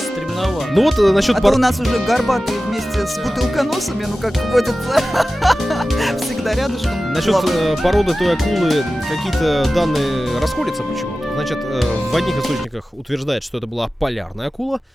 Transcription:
Already playing: tine electric piano C4 D4 D#4 F4 F#4
0.00 analog synth lead C5
0.28 slap bass A2, open hi-hat
0.41 analog synth lead D5, kick
0.60 slap bass D3, analog synth lead D#5, closed hi-hat
0.76 slap bass D2
0.91 kick, closed hi-hat
1.07 slap bass D#2
1.22 slap bass D#2, snare
1.38 slap bass D2, high tom
1.54 mid tom
1.69 slap bass D#2, floor tom
1.84 slap bass C2, tine electric piano A#3 D#4 G4 C5, analog synth lead D#5, kick, crash, tambourine
2.16 slap bass C2, analog synth lead A#4, closed hi-hat, tambourine
2.47 slap bass A#1, analog synth lead C5, snare, closed hi-hat, tambourine
2.73 analog synth lead F5
2.78 slap bass D2, analog synth lead D#5, closed hi-hat, tambourine
2.94 kick, snare, tambourine
3.10 closed hi-hat, tambourine
3.25 slap bass C2, tambourine
3.40 slap bass C3, tine electric piano A#3 D#4 G4 D#5, kick, closed hi-hat, tambourine
3.57 snare
3.72 snare, closed hi-hat, tambourine
3.87 slap bass C2
4.03 slap bass D#1, open hi-hat, tambourine
4.19 slap bass E1
4.34 slap bass F1, tine electric piano G3 D#4 F4 C5, analog synth lead D#5, kick, closed hi-hat, tambourine
4.41 tine electric piano G#3
4.65 slap bass F1, analog synth lead A#4, closed hi-hat, tambourine
4.82 snare, tambourine
4.96 slap bass F1, analog synth lead C5, snare, closed hi-hat, tambourine
5.28 slap bass G#1, analog synth lead D5, closed hi-hat, tambourine
5.44 kick, snare, tambourine
5.59 slap bass A#1, tine electric piano A#3 D4 G#4 C5, closed hi-hat, tambourine
5.75 slap bass A#1, tambourine
5.90 slap bass A#2, tine electric piano A#3 D4 G#4 C5, kick, closed hi-hat, tambourine
6.06 snare
6.22 snare, closed hi-hat, tambourine
6.38 slap bass F2
6.53 slap bass C#2, kick, open hi-hat, tambourine
6.69 slap bass D2
6.83 slap bass D#2, string section A#2 F3 G3 D#4, tine electric piano G3 D#4 F4 D5, analog synth lead F5, kick, closed hi-hat, tambourine
7.15 slap bass D#2, analog synth lead D5, closed hi-hat, tambourine
7.31 snare, tambourine
7.46 slap bass D2, analog synth lead D#5, snare, closed hi-hat, tambourine
7.77 slap bass F2, analog synth lead G5, closed hi-hat, tambourine
7.93 kick, tambourine
8.09 analog synth lead A#5, closed hi-hat, tambourine
8.24 slap bass D#2, tambourine
8.39 slap bass D#3, tine electric piano G3 D#4 F4 D5, analog synth lead F5, kick, closed hi-hat, tambourine
8.55 snare
8.70 analog synth lead G5, snare, closed hi-hat, tambourine
8.86 slap bass D#2, tambourine
9.02 slap bass C2, analog synth lead A#5, open hi-hat, tambourine
9.18 slap bass C#2
9.25 analog synth lead F5
9.33 slap bass D2, string section C3 F#3 A3 D4, tine electric piano A3 D4 F#4 C5, analog synth lead F#5, kick, closed hi-hat, tambourine
9.64 slap bass D2, analog synth lead C5, kick, closed hi-hat, tambourine
9.80 snare, tambourine
9.95 slap bass C2, analog synth lead D5, snare, closed hi-hat, tambourine
10.26 slap bass D#2, analog synth lead C5, open hi-hat, tambourine
10.42 kick, tambourine
10.88 tine electric piano A3 D4 F#4 C5
11.21 analog synth lead D5
11.80 slap bass C2, string section C3 G3 A#3 D#4, tine electric piano A#3 D#4 G4 C5, analog synth lead C5, kick, crash, tambourine
12.13 slap bass C2, analog synth lead C5, closed hi-hat, tambourine
12.29 tambourine
12.43 snare, closed hi-hat, tambourine
12.59 slap bass D2

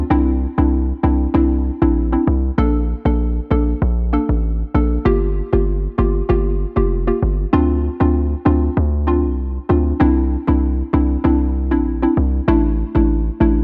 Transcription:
0.10 808-style bass C2, synth pluck C4 D4 E4
0.58 808-style bass C2, synth pluck C4 D4 E4
1.03 808-style bass C2, synth pluck C4 D4 E4
1.34 808-style bass C2, synth pluck C4 D4 E4
1.82 808-style bass A#1, synth pluck C4 D4 E4
2.13 synth pluck C4 D4 E4
2.27 808-style bass C2
2.58 808-style bass A#1, synth pluck A#3 D4 A4
3.05 808-style bass A#1, synth pluck A#3 D4 A4
3.51 808-style bass A#1, synth pluck A#3 D4 A4
3.82 808-style bass A#1
4.13 synth pluck A#3 D4 A4
4.29 808-style bass A1
4.74 808-style bass A#1, synth pluck A#3 D4 A4
5.05 808-style bass G1, synth pluck A#3 F4 G4
5.53 808-style bass G1, synth pluck A#3 F4 G4
5.98 808-style bass G1, synth pluck A#3 F4 G4
6.29 808-style bass G1, synth pluck A#3 F4 G4
6.76 808-style bass F1, synth pluck A#3 F4 G4
7.07 synth pluck A#3 F4 G4
7.23 808-style bass G1
7.53 808-style bass D2, synth pluck C4 D4 F4
8.00 808-style bass D2, synth pluck C4 D4 F4
8.45 808-style bass D2, synth pluck C4 D4 F4
8.77 808-style bass D2
9.07 synth pluck C4 D4 F4
9.24 808-style bass C2
9.69 808-style bass D2, synth pluck C4 D4 F4
10.00 808-style bass C2, synth pluck C4 D4 E4
10.47 808-style bass C2, synth pluck C4 D4 E4
10.93 808-style bass C2, synth pluck C4 D4 E4
11.24 808-style bass C2, synth pluck C4 D4 E4
11.71 808-style bass A#1, synth pluck C4 D4 E4
12.02 synth pluck C4 D4 E4
12.17 808-style bass C2
12.48 808-style bass A1, synth pluck A3 D4 E4
12.95 808-style bass A1, synth pluck A3 D4 E4
13.40 808-style bass A1, synth pluck A3 D4 E4

